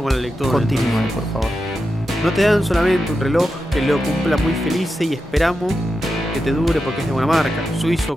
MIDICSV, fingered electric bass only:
0, 0, Header, 1, 2, 480
1, 0, Start_track
1, 0, Key_signature, 0, "minor"
1, 0, Tempo, 657174
1, 77, Time_signature, 4, 2, 24, 8
1, 5910, End_track
2, 0, Start_track
2, 0, Title_t, "Fingered electric bass"
2, 0, Program_c, 0, 33
2, 320, Note_on_c, 0, 33, 79
2, 542, Note_off_c, 0, 33, 0
2, 562, Note_on_c, 0, 33, 96
2, 783, Note_off_c, 0, 33, 0
2, 800, Note_on_c, 0, 33, 74
2, 1022, Note_off_c, 0, 33, 0
2, 1040, Note_on_c, 0, 43, 91
2, 1263, Note_off_c, 0, 43, 0
2, 1281, Note_on_c, 0, 33, 76
2, 1503, Note_off_c, 0, 33, 0
2, 1519, Note_on_c, 0, 33, 93
2, 1742, Note_off_c, 0, 33, 0
2, 1759, Note_on_c, 0, 33, 74
2, 1982, Note_off_c, 0, 33, 0
2, 1999, Note_on_c, 0, 33, 87
2, 2222, Note_off_c, 0, 33, 0
2, 2242, Note_on_c, 0, 33, 84
2, 2464, Note_off_c, 0, 33, 0
2, 2721, Note_on_c, 0, 36, 93
2, 3171, Note_off_c, 0, 36, 0
2, 3202, Note_on_c, 0, 35, 92
2, 3424, Note_off_c, 0, 35, 0
2, 4167, Note_on_c, 0, 33, 81
2, 4386, Note_off_c, 0, 33, 0
2, 4407, Note_on_c, 0, 33, 99
2, 4626, Note_off_c, 0, 33, 0
2, 4645, Note_on_c, 0, 33, 85
2, 4864, Note_off_c, 0, 33, 0
2, 4880, Note_on_c, 0, 43, 86
2, 5102, Note_off_c, 0, 43, 0
2, 5127, Note_on_c, 0, 33, 75
2, 5345, Note_off_c, 0, 33, 0
2, 5361, Note_on_c, 0, 33, 93
2, 5582, Note_off_c, 0, 33, 0
2, 5606, Note_on_c, 0, 33, 75
2, 5824, Note_off_c, 0, 33, 0
2, 5837, Note_on_c, 0, 33, 81
2, 5910, Note_off_c, 0, 33, 0
2, 5910, End_track
0, 0, End_of_file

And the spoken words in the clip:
con la lectura. Continúe, entonces. por favor. No te dan solamente un reloj que lo cumpla muy feliz y esperamos que te dure porque es de buena marca, suizo